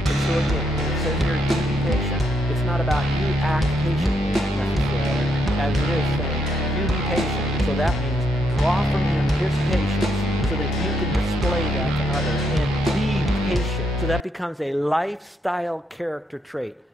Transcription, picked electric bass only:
0.06 0.46 C#1 medium
0.50 1.17 D1 loud
1.21 1.88 C#1 medium
1.92 2.18 G1 loud
2.20 2.87 B1 loud
2.91 3.58 C#1 medium
3.62 4.02 D1 loud
4.06 4.72 G1 loud
4.76 5.43 C#1 medium
5.47 5.73 G#1 loud
5.75 6.15 C#1 medium
6.17 6.84 D1 loud
6.89 7.56 C#1 medium
7.60 7.85 G1 loud
7.88 8.54 B1 medium
8.58 9.25 C#1 medium
9.29 9.69 D1 medium
9.73 10.40 G1 medium
10.44 11.11 C#1 medium
11.15 11.40 G#1 medium
11.42 11.82 C#1 medium
11.84 12.52 D1 loud
12.57 13.24 C#1 medium
13.28 13.54 G1 loud
13.56 14.20 B1 medium

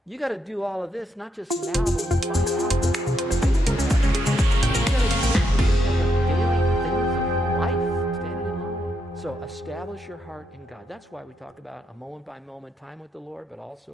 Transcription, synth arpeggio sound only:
1.50 1.56 F4 loud
1.62 1.71 G4 medium
1.74 1.86 C5 loud
1.86 1.95 F4 medium
1.98 2.04 G#4 medium
2.11 2.16 F4 loud
2.23 2.28 C5 medium
2.35 2.43 C4 medium
2.47 2.55 G#4 medium
2.59 2.67 F4 medium
2.70 2.82 C5 medium
2.83 2.91 F4 medium
2.94 3.00 G#4 medium
3.07 3.12 F4 medium
3.18 3.24 C5 medium
3.31 3.39 C5 medium
3.42 3.48 C#4 loud
3.55 3.63 E4 medium
3.67 3.78 A#4 loud
3.79 3.87 C#4 medium
3.90 3.96 F4 medium
4.03 4.08 C#4 loud
4.15 4.20 G#4 medium
4.27 4.35 G#3 medium
4.39 4.47 C#5 medium
4.51 4.59 A#4 medium
4.63 4.74 G5 loud
4.75 4.83 A#4 medium
4.87 4.92 C#5 medium
4.99 5.04 A#4 medium
5.11 5.16 F5 medium
5.23 5.31 G5 medium
5.35 5.48 F4 loud
5.59 5.72 F4 medium

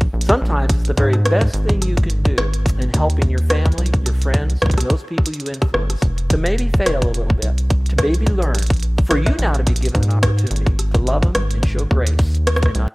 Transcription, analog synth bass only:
0.13 0.35 A#1 medium
0.41 0.92 A#1 loud
0.97 1.48 G#2 loud
1.53 2.33 G#1 loud
2.38 2.89 G#1 medium
2.94 3.73 D#2 medium
3.78 4.57 C2 medium
4.62 4.84 C2 medium
5.74 5.96 G1 loud
6.02 6.81 F1 loud
6.86 7.37 F1 medium
7.42 8.28 C2 medium
8.26 9.05 A#1 medium
9.11 9.32 A#1 medium
9.39 9.90 A#1 loud
9.95 10.46 G#2 loud
10.51 11.30 G#1 loud
11.35 11.86 G#1 medium
11.91 12.70 D#2 medium
12.75 12.88 C2 medium

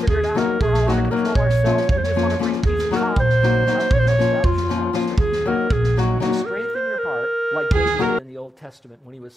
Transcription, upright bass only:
0.07 0.39 D#2 medium
0.61 1.06 A#1 medium
1.35 1.68 A#1 medium
1.88 2.33 F2 medium
2.62 2.95 D#2 medium
3.16 3.61 A#1 medium
3.90 4.22 A#1 medium
4.44 4.88 F2 medium
5.17 5.49 D#2 medium
5.71 6.15 A#1 medium
7.72 8.03 D#2 medium

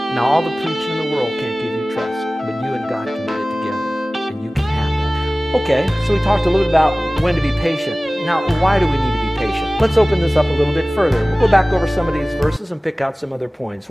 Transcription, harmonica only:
1.98 2.04 C5 medium
1.98 2.06 E5 medium
1.98 2.43 G5 medium
2.41 2.60 E5 medium
2.62 2.87 G5 medium
2.85 3.04 E5 medium
3.06 3.14 A4 soft
3.06 3.25 D5 medium
3.28 3.35 E4 soft
3.28 3.36 A4 soft
3.28 3.69 C5 medium
3.71 4.13 C5 medium
11.13 11.20 C5 soft
11.13 11.21 E5 soft
11.13 11.37 G5 medium
11.36 11.58 A5 medium
11.57 11.79 G5 medium
11.77 12.01 D5 medium
11.99 12.21 C5 medium
12.20 12.41 D5 medium
12.42 12.56 C5 medium

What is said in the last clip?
Now, all the preaching in the world can't give you trust, but you and God can get it together, and you can have that. Okay, so we talked a little bit about when to be patient. Now, why do we need to be patient? Let's open this up a little bit further. We'll go back over some of these verses and pick out some other points.